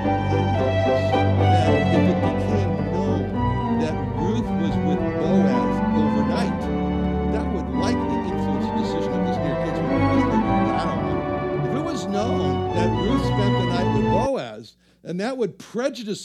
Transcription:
<<
  \new Staff \with { instrumentName = "Violin section" } { \time 2/4 \key g \major \tempo 4 = 110 <g' b'>8 <g' b'>8 <g' c''>8 <g' c''>8 | <g' b'>8 <g' b'>8 <a' c''>8 <a' c''>8 | <g' b'>8 <g' b'>8 a'8 g'8 | b''8 bes''8 g''8 a''8 |
g''8 fis''8 e''8 g''8 | b''8 a''4 g''8 | fis''4. r8 | b''8 bes''8 g''8 a''8 |
g''8 fis''8 e''4 | \key fis \phrygian cis'''8 b''16 a''16 g''8 fis''16 e''16 | d''4. r8 | fis'4 a'8 b'16 cis''16 |
b'4 a'4 | }
  \new Staff \with { instrumentName = "Violin section" } { \time 2/4 \key g \major g''4 e''4 | g''8 fis''8 e''8 d''16 c''16 | b'4 r4 | g'4 bes'4 |
b'2~ | b'4 c''8 e'8 | fis'4. r8 | g'4 bes'4 |
b'4 c''8 g'8 | \key fis \phrygian e'4 e'4 | fis'4. r8 | fis''4 a''8 b''16 cis'''16 |
b''4 a''4 | }
  \new Staff \with { instrumentName = "Viola section" } { \time 2/4 \key g \major << { d'8 d'8 c'8 c'8 | d'8 d'8 d'8 d'8 | d'8 d'8 d'8 d'8 | b8 bes8 g8 a8 |
g8 fis8 e8 g8 | b'4 c''8 b'8 | a'4 d'8 c'8 | g'4 g'4~ |
g'4 c''4 | \key fis \phrygian b'4 cis''4 | d''4. r8 | fis4 a8 b16 cis'16 |
b4 a4 | } \\ { g8 g8 g8 g8 | b8 b8 a8 a8 | b8 b8 b8 b8 | r2 |
r2 | d'4 c'4 | d'4 r4 | d'4 ees'4 |
d'4 e'4~ | e'4 e'4 | fis'4. r8 | r2 |
r2 | } >> }
  \new Staff \with { instrumentName = "Cello section" } { \clef bass \time 2/4 \key g \major g,4 g,4 | g,4 fis,4 | g,4 g,4 | b8 bes8 g8 a8 |
g8 fis8 e8 g8 | b8 a4 g8 | fis4. r8 | b8 bes8 g8 a8 |
g8 fis8 e4 | \key fis \phrygian cis'8 b16 a16 g8 fis16 e16 | d4. r8 | fis,4 a,8 b,16 cis16 |
b,4 a,4 | }
  \new Staff \with { instrumentName = "Double bass section" } { \clef bass \time 2/4 \key g \major g,,4 g,,4 | g,,4 fis,,4 | g,,4 g,,4 | b,,8 bes,,8 g,,8 a,,8 |
g,,8 fis,,8 e,,8 g,,8 | g,,4 e,4 | d,4. r8 | g,,4 g,,4 |
g,,4 g,,4 | \key fis \phrygian g,,4 a,,4 | d,4 d4 | fis,,4 a,,8 b,,16 r16 |
b,,4 a,,4 | }
>>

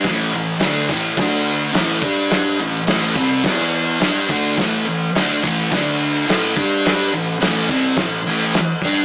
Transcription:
<<
  \new Staff \with { instrumentName = "Distorted electric guitar" } { \clef bass \time 4/4 \key a \minor \tempo 4 = 106 <a, e a>8 <a, e>8 <d a d'>8 <a, e a>8 <d a d'>4 <a, e a>8 <g d' g'>8~ | <g d' g'>8 <a, e>8 <a, e a>8 <c g c'>8 <e b e'>4 <g d' g'>8 <d a d'>8 | <a, e a>8 <a, e>8 <d a d'>8 <a, e a>8 <d a d'>4 <a, e a>8 <g d' g'>8~ | <g d' g'>8 <a, e>8 <a, e a>8 <c g c'>8 <a, e>8 <a, e a>8 r8 <g d' g'>8 | }
  \new DrumStaff \with { instrumentName = "Drums" } \drummode { \time 4/4 <cymc bd sn>4 <cymc sn>8 bd8 <cymc bd sn>4 <cymc sn>8 bd8 | <cymc sn>4 <cymc sn>8 bd8 <cymc bd sn>4 <cymc sn>8 bd8 | <cymc bd sn>4 <cymc sn>8 bd8 <cymc bd sn>4 <cymc sn>8 bd8 | <cymc sn>4 <cymc sn>8 bd8 <cymc bd sn>4 <cymc sn>8 bd8 | }
>>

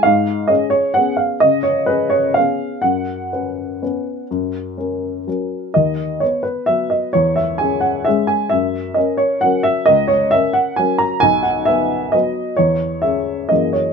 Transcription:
\new Staff \with { instrumentName = "Upright piano" } { \time 3/4 \key cis \dorian \tempo 4 = 130 << { eis''4 dis''8 cis''8 fis''8 eis''8 | dis''8 cis''8 b'8 cis''8 eis''4 | fis''2.~ | fis''2 r4 |
dis''4 cis''8 b'8 e''8 dis''8 | cis''8 e''8 gis''8 fis''8 e''8 gis''8 | e''4 dis''8 cis''8 fis''8 e''8 | dis''8 cis''8 e''8 fis''8 gis''8 ais''8 |
gis''8 fis''8 e''4 dis''4 | cis''4 e''4 dis''8 cis''8 | } \\ { gis,4 <cis' gis'>4 <b cis' gis'>4 | cis4 <cis' gis'>4 <b cis' gis'>4 | fis,4 <cis' b'>4 <b cis' b'>4 | fis,4 <cis' ais'>4 <fis cis' ais'>4 |
dis,4 <b b'>4 <fis b b'>4 | e,4 <cis' gis'>4 <gis cis' gis'>4 | fis,4 <cis' ais'>4 <fis cis' ais'>4 | cis,4 <cis' ais'>4 <fis cis' ais'>4 |
b,,4 <b b'>4 <fis b b'>4 | e,4 <cis' gis'>4 <fis, e ais gis'>4 | } >> }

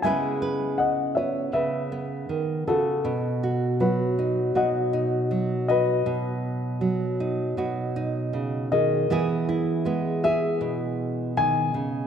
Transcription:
<<
  \new Staff \with { instrumentName = "Grand piano" } { \time 4/4 \key e \major \tempo 4 = 80 << { gis''4 fis''8 e''8 e''4. a'8~ | a'4 b'4 fis''4 r8 dis''8~ | dis''2. r8 dis''8~ | dis''4. e''4. gis''4 | } \\ { e''4 dis''8 cis''8 b'4. fis'8~ | fis'4 fis'4 dis''4 r8 b'8~ | b'2. r8 gis'8~ | gis'4. gis'2 r8 | } >> }
  \new Staff \with { instrumentName = "Nylon-string guitar" } { \time 4/4 \key e \major << { <gis b e' b'>8 b'4 b4 b4.~ | b8 fis'4 dis'8 fis'8 dis'4 fis'8 | r4. dis'8 fis'8 dis'4. | <b e' gis'>8 e'8 b8 gis'2~ gis'8 | } \\ { cis2 cis4 dis8 cis8 | b,4 fis4 b,4 fis4 | b,4 fis4 b,4 cis8 dis8 | e4 gis4 b,4 dis8 cis8 | } >> }
>>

